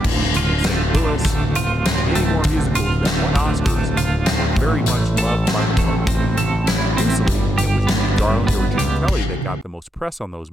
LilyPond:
<<
  \new Staff \with { instrumentName = "Clean electric guitar" } { \time 4/4 \key d \dorian \tempo 4 = 100 d,8 f'8 a8 d8 a8 f'8 c'8 a8 | d,8 f'8 a8 d8 a8 f'8 c'8 a,8 | a,8 a'8 c'8 a8 c'8 a'8 e'8 c'8 | g,8 g'8 b8 g8 b8 g'8 r4 | }
  \new Staff \with { instrumentName = "Picked electric bass" } { \clef bass \time 4/4 \key d \dorian d,,8 d,,8 d,,8 d,,8 d,,8 d,,8 d,,8 d,,8 | d,,8 d,,8 d,,8 d,,8 d,,8 d,,8 d,,8 a,,8 | a,,8 a,,8 a,,8 a,,8 a,,8 a,,8 a,,8 a,,8 | g,,8 g,,8 g,,8 g,,8 g,,8 cis,8 r4 | }
  \new DrumStaff \with { instrumentName = "Drums" } \drummode { \time 4/4 <cymc bd>8 hh8 <hh sn>8 <hh bd>8 <hh bd>8 hh8 <hh sn>8 hh8 | <hh bd>8 hh8 <hh sn>8 <hh bd>8 <hh bd>8 hh8 <hh sn>8 <hh bd>8 | hh8 hh8 <hh sn>8 <hh bd>8 <hh bd>8 hh8 <hh sn>8 hh8 | <hh bd>8 hh8 <hh sn>8 <hh bd>8 <hh bd>8 hh8 <cymc bd>4 | }
>>